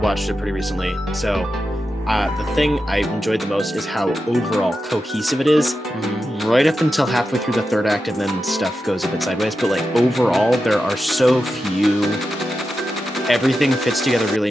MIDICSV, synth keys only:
0, 0, Header, 1, 2, 480
1, 0, Start_track
1, 0, Key_signature, 1, "minor"
1, 0, Tempo, 375000
1, 44, Time_signature, 4, 2, 24, 8
1, 18381, End_track
2, 0, Start_track
2, 0, Title_t, "Synth keys"
2, 0, Program_c, 0, 88
2, 0, Control_c, 0, 64, 127
2, 19, Note_on_c, 0, 62, 74
2, 31, Note_on_c, 0, 67, 69
2, 43, Note_on_c, 0, 69, 68
2, 56, Note_on_c, 0, 71, 68
2, 58, Control_c, 0, 64, 0
2, 69, Note_on_c, 0, 78, 84
2, 287, Control_c, 0, 64, 127
2, 721, Note_off_c, 0, 62, 0
2, 730, Note_off_c, 0, 67, 0
2, 736, Note_off_c, 0, 69, 0
2, 736, Note_on_c, 0, 62, 73
2, 743, Note_off_c, 0, 71, 0
2, 749, Note_off_c, 0, 78, 0
2, 749, Note_on_c, 0, 67, 67
2, 762, Note_on_c, 0, 69, 68
2, 775, Note_on_c, 0, 71, 66
2, 788, Note_on_c, 0, 78, 82
2, 1696, Note_off_c, 0, 62, 0
2, 1703, Note_off_c, 0, 67, 0
2, 1709, Note_off_c, 0, 69, 0
2, 1716, Note_off_c, 0, 71, 0
2, 1722, Note_off_c, 0, 78, 0
2, 1740, Control_c, 0, 64, 0
2, 1937, Note_on_c, 0, 64, 75
2, 1950, Control_c, 0, 64, 127
2, 1950, Note_on_c, 0, 67, 70
2, 1962, Note_on_c, 0, 69, 69
2, 1976, Note_on_c, 0, 60, 67
2, 1989, Note_on_c, 0, 79, 83
2, 2643, Note_off_c, 0, 64, 0
2, 2649, Note_off_c, 0, 67, 0
2, 2656, Note_off_c, 0, 69, 0
2, 2659, Note_on_c, 0, 64, 72
2, 2663, Note_off_c, 0, 60, 0
2, 2669, Note_off_c, 0, 79, 0
2, 2671, Note_on_c, 0, 67, 66
2, 2685, Note_on_c, 0, 69, 69
2, 2697, Note_on_c, 0, 60, 68
2, 2710, Note_on_c, 0, 79, 80
2, 3844, Note_off_c, 0, 64, 0
2, 3850, Note_off_c, 0, 67, 0
2, 3857, Note_off_c, 0, 69, 0
2, 3858, Note_on_c, 0, 62, 73
2, 3863, Note_off_c, 0, 60, 0
2, 3869, Note_off_c, 0, 79, 0
2, 3871, Note_on_c, 0, 78, 68
2, 3883, Note_on_c, 0, 55, 67
2, 3896, Note_on_c, 0, 69, 69
2, 3897, Control_c, 0, 64, 0
2, 3910, Note_on_c, 0, 76, 82
2, 4159, Control_c, 0, 64, 127
2, 4563, Note_off_c, 0, 62, 0
2, 4570, Note_off_c, 0, 78, 0
2, 4576, Note_off_c, 0, 55, 0
2, 4577, Note_on_c, 0, 62, 74
2, 4583, Note_off_c, 0, 69, 0
2, 4589, Note_off_c, 0, 76, 0
2, 4591, Note_on_c, 0, 78, 67
2, 4604, Note_on_c, 0, 55, 69
2, 4617, Note_on_c, 0, 69, 68
2, 4630, Note_on_c, 0, 76, 83
2, 5763, Note_off_c, 0, 62, 0
2, 5770, Note_off_c, 0, 78, 0
2, 5777, Note_off_c, 0, 55, 0
2, 5783, Note_off_c, 0, 69, 0
2, 5789, Note_off_c, 0, 76, 0
2, 5790, Note_on_c, 0, 66, 69
2, 5804, Note_on_c, 0, 69, 69
2, 5816, Note_on_c, 0, 83, 67
2, 5822, Control_c, 0, 64, 0
2, 5829, Note_on_c, 0, 75, 84
2, 6019, Control_c, 0, 64, 127
2, 6490, Note_off_c, 0, 66, 0
2, 6496, Note_off_c, 0, 69, 0
2, 6503, Note_off_c, 0, 83, 0
2, 6509, Note_off_c, 0, 75, 0
2, 6512, Note_on_c, 0, 66, 68
2, 6524, Note_on_c, 0, 69, 68
2, 6538, Note_on_c, 0, 83, 66
2, 6551, Note_on_c, 0, 75, 81
2, 7690, Note_off_c, 0, 66, 0
2, 7697, Note_off_c, 0, 69, 0
2, 7699, Note_on_c, 0, 62, 76
2, 7704, Note_off_c, 0, 83, 0
2, 7710, Note_off_c, 0, 75, 0
2, 7711, Note_on_c, 0, 67, 71
2, 7724, Note_on_c, 0, 69, 69
2, 7737, Note_on_c, 0, 71, 68
2, 7741, Control_c, 0, 64, 0
2, 7750, Note_on_c, 0, 78, 84
2, 7974, Control_c, 0, 64, 127
2, 8400, Note_off_c, 0, 62, 0
2, 8410, Note_off_c, 0, 67, 0
2, 8415, Note_on_c, 0, 62, 74
2, 8416, Note_off_c, 0, 69, 0
2, 8423, Note_off_c, 0, 71, 0
2, 8429, Note_off_c, 0, 78, 0
2, 8429, Note_on_c, 0, 67, 70
2, 8441, Note_on_c, 0, 69, 70
2, 8454, Note_on_c, 0, 71, 68
2, 8467, Note_on_c, 0, 78, 83
2, 9376, Note_off_c, 0, 62, 0
2, 9383, Note_off_c, 0, 67, 0
2, 9389, Note_off_c, 0, 69, 0
2, 9395, Note_off_c, 0, 71, 0
2, 9402, Note_off_c, 0, 78, 0
2, 9423, Control_c, 0, 64, 0
2, 9618, Note_on_c, 0, 64, 75
2, 9630, Note_on_c, 0, 67, 72
2, 9643, Note_on_c, 0, 69, 71
2, 9656, Note_on_c, 0, 60, 69
2, 9662, Control_c, 0, 64, 127
2, 9669, Note_on_c, 0, 79, 85
2, 10320, Note_off_c, 0, 64, 0
2, 10329, Note_off_c, 0, 67, 0
2, 10336, Note_off_c, 0, 69, 0
2, 10336, Note_on_c, 0, 64, 74
2, 10342, Note_off_c, 0, 60, 0
2, 10349, Note_off_c, 0, 79, 0
2, 10349, Note_on_c, 0, 67, 68
2, 10361, Note_on_c, 0, 69, 68
2, 10374, Note_on_c, 0, 60, 66
2, 10386, Note_on_c, 0, 79, 83
2, 11287, Note_off_c, 0, 64, 0
2, 11294, Note_off_c, 0, 67, 0
2, 11300, Note_off_c, 0, 69, 0
2, 11306, Note_off_c, 0, 60, 0
2, 11309, Note_on_c, 0, 64, 85
2, 11312, Note_off_c, 0, 79, 0
2, 11316, Note_on_c, 0, 67, 77
2, 11322, Note_on_c, 0, 69, 75
2, 11328, Note_on_c, 0, 72, 80
2, 11335, Note_on_c, 0, 79, 92
2, 11422, Note_off_c, 0, 64, 0
2, 11425, Note_off_c, 0, 67, 0
2, 11428, Note_off_c, 0, 69, 0
2, 11432, Note_off_c, 0, 72, 0
2, 11435, Note_off_c, 0, 79, 0
2, 11537, Note_on_c, 0, 62, 70
2, 11550, Note_on_c, 0, 78, 65
2, 11562, Note_on_c, 0, 55, 67
2, 11575, Note_on_c, 0, 69, 64
2, 11577, Control_c, 0, 64, 0
2, 11588, Note_on_c, 0, 76, 79
2, 11842, Control_c, 0, 64, 127
2, 12243, Note_off_c, 0, 62, 0
2, 12249, Note_off_c, 0, 78, 0
2, 12256, Note_off_c, 0, 55, 0
2, 12256, Note_on_c, 0, 62, 69
2, 12262, Note_off_c, 0, 69, 0
2, 12268, Note_off_c, 0, 76, 0
2, 12269, Note_on_c, 0, 66, 63
2, 12282, Note_on_c, 0, 67, 64
2, 12295, Note_on_c, 0, 69, 64
2, 12307, Note_on_c, 0, 76, 76
2, 12482, Note_off_c, 0, 62, 0
2, 12497, Note_on_c, 0, 62, 73
2, 12498, Note_off_c, 0, 66, 0
2, 12505, Note_off_c, 0, 67, 0
2, 12510, Note_on_c, 0, 78, 68
2, 12511, Note_off_c, 0, 69, 0
2, 12517, Note_off_c, 0, 76, 0
2, 12523, Note_on_c, 0, 55, 65
2, 12535, Note_on_c, 0, 69, 66
2, 12548, Note_on_c, 0, 76, 78
2, 13203, Note_off_c, 0, 62, 0
2, 13209, Note_off_c, 0, 78, 0
2, 13216, Note_off_c, 0, 55, 0
2, 13217, Note_on_c, 0, 62, 69
2, 13222, Note_off_c, 0, 69, 0
2, 13228, Note_off_c, 0, 76, 0
2, 13230, Note_on_c, 0, 66, 65
2, 13243, Note_on_c, 0, 67, 65
2, 13256, Note_on_c, 0, 69, 67
2, 13268, Note_on_c, 0, 76, 79
2, 13452, Note_off_c, 0, 62, 0
2, 13458, Note_on_c, 0, 63, 72
2, 13459, Note_off_c, 0, 66, 0
2, 13465, Note_off_c, 0, 67, 0
2, 13471, Note_on_c, 0, 66, 66
2, 13472, Note_off_c, 0, 69, 0
2, 13478, Note_off_c, 0, 76, 0
2, 13497, Note_on_c, 0, 69, 68
2, 13499, Control_c, 0, 64, 0
2, 13510, Note_on_c, 0, 75, 81
2, 13726, Control_c, 0, 64, 127
2, 14163, Note_off_c, 0, 63, 0
2, 14170, Note_off_c, 0, 66, 0
2, 14179, Note_on_c, 0, 63, 71
2, 14183, Note_off_c, 0, 69, 0
2, 14189, Note_off_c, 0, 75, 0
2, 14192, Note_on_c, 0, 66, 68
2, 14217, Note_on_c, 0, 69, 67
2, 14230, Note_on_c, 0, 75, 81
2, 14402, Note_off_c, 0, 63, 0
2, 14414, Note_off_c, 0, 66, 0
2, 14418, Note_on_c, 0, 63, 75
2, 14430, Note_on_c, 0, 66, 69
2, 14432, Note_off_c, 0, 69, 0
2, 14439, Note_off_c, 0, 75, 0
2, 14456, Note_on_c, 0, 69, 68
2, 14468, Note_on_c, 0, 75, 83
2, 15123, Note_off_c, 0, 63, 0
2, 15129, Note_off_c, 0, 66, 0
2, 15138, Note_on_c, 0, 63, 76
2, 15142, Note_off_c, 0, 69, 0
2, 15149, Note_off_c, 0, 75, 0
2, 15150, Note_on_c, 0, 66, 66
2, 15175, Note_on_c, 0, 69, 66
2, 15188, Note_on_c, 0, 75, 81
2, 15372, Note_off_c, 0, 63, 0
2, 15377, Note_on_c, 0, 62, 76
2, 15378, Note_off_c, 0, 66, 0
2, 15390, Note_on_c, 0, 78, 70
2, 15391, Note_off_c, 0, 69, 0
2, 15398, Note_off_c, 0, 75, 0
2, 15402, Note_on_c, 0, 55, 70
2, 15415, Note_on_c, 0, 69, 70
2, 15422, Control_c, 0, 64, 0
2, 15428, Note_on_c, 0, 76, 83
2, 15618, Control_c, 0, 64, 127
2, 15842, Note_off_c, 0, 62, 0
2, 15855, Note_off_c, 0, 78, 0
2, 15857, Note_on_c, 0, 62, 78
2, 15865, Note_off_c, 0, 55, 0
2, 15870, Note_on_c, 0, 78, 73
2, 15871, Note_off_c, 0, 69, 0
2, 15878, Note_off_c, 0, 76, 0
2, 15883, Note_on_c, 0, 55, 71
2, 15895, Note_on_c, 0, 69, 73
2, 15909, Note_on_c, 0, 76, 89
2, 16323, Note_off_c, 0, 62, 0
2, 16336, Note_off_c, 0, 78, 0
2, 16339, Note_on_c, 0, 62, 79
2, 16345, Note_off_c, 0, 55, 0
2, 16351, Note_off_c, 0, 69, 0
2, 16351, Note_on_c, 0, 78, 70
2, 16358, Note_off_c, 0, 76, 0
2, 16364, Note_on_c, 0, 55, 70
2, 16377, Note_on_c, 0, 69, 71
2, 16390, Note_on_c, 0, 76, 85
2, 16803, Note_off_c, 0, 62, 0
2, 16817, Note_off_c, 0, 78, 0
2, 16819, Note_on_c, 0, 62, 77
2, 16826, Note_off_c, 0, 55, 0
2, 16832, Note_off_c, 0, 69, 0
2, 16832, Note_on_c, 0, 78, 74
2, 16839, Note_off_c, 0, 76, 0
2, 16844, Note_on_c, 0, 55, 74
2, 16857, Note_on_c, 0, 69, 73
2, 16870, Note_on_c, 0, 76, 88
2, 17100, Control_c, 0, 64, 0
2, 17284, Note_off_c, 0, 62, 0
2, 17300, Note_off_c, 0, 78, 0
2, 17300, Note_on_c, 0, 62, 80
2, 17306, Note_off_c, 0, 55, 0
2, 17312, Note_off_c, 0, 69, 0
2, 17313, Note_on_c, 0, 66, 74
2, 17317, Control_c, 0, 64, 127
2, 17319, Note_off_c, 0, 76, 0
2, 17326, Note_on_c, 0, 67, 72
2, 17339, Note_on_c, 0, 69, 74
2, 17351, Note_on_c, 0, 76, 86
2, 17523, Note_off_c, 0, 62, 0
2, 17535, Note_off_c, 0, 66, 0
2, 17538, Note_on_c, 0, 62, 81
2, 17546, Note_off_c, 0, 67, 0
2, 17550, Note_on_c, 0, 66, 72
2, 17553, Note_off_c, 0, 69, 0
2, 17559, Note_off_c, 0, 76, 0
2, 17564, Note_on_c, 0, 67, 73
2, 17577, Note_on_c, 0, 69, 73
2, 17589, Note_on_c, 0, 76, 88
2, 17763, Note_off_c, 0, 62, 0
2, 17775, Note_off_c, 0, 66, 0
2, 17778, Note_on_c, 0, 62, 84
2, 17786, Note_off_c, 0, 67, 0
2, 17791, Note_on_c, 0, 66, 73
2, 17792, Note_off_c, 0, 69, 0
2, 17798, Note_off_c, 0, 76, 0
2, 17804, Note_on_c, 0, 67, 74
2, 17816, Note_on_c, 0, 69, 74
2, 17829, Note_on_c, 0, 76, 89
2, 18002, Note_off_c, 0, 62, 0
2, 18016, Note_off_c, 0, 66, 0
2, 18018, Note_on_c, 0, 62, 80
2, 18026, Note_off_c, 0, 67, 0
2, 18031, Note_on_c, 0, 66, 74
2, 18032, Note_off_c, 0, 69, 0
2, 18038, Note_off_c, 0, 76, 0
2, 18044, Note_on_c, 0, 67, 74
2, 18057, Note_on_c, 0, 69, 73
2, 18070, Note_on_c, 0, 76, 88
2, 18243, Note_off_c, 0, 62, 0
2, 18256, Note_off_c, 0, 66, 0
2, 18258, Note_on_c, 0, 62, 81
2, 18266, Note_off_c, 0, 67, 0
2, 18271, Note_on_c, 0, 66, 73
2, 18272, Note_off_c, 0, 69, 0
2, 18279, Note_off_c, 0, 76, 0
2, 18284, Note_on_c, 0, 67, 75
2, 18296, Note_on_c, 0, 69, 74
2, 18310, Note_on_c, 0, 76, 86
2, 18381, Note_off_c, 0, 62, 0
2, 18381, Note_off_c, 0, 66, 0
2, 18381, Note_off_c, 0, 67, 0
2, 18381, Note_off_c, 0, 69, 0
2, 18381, Note_off_c, 0, 76, 0
2, 18381, End_track
0, 0, End_of_file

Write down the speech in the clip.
watched it pretty recently. So, uh, the thing I enjoyed the most is how overall cohesive it is. Mhm. Right up until halfway through the third act, and then stuff goes a bit sideways. But like overall, there are so few. Everything fits together really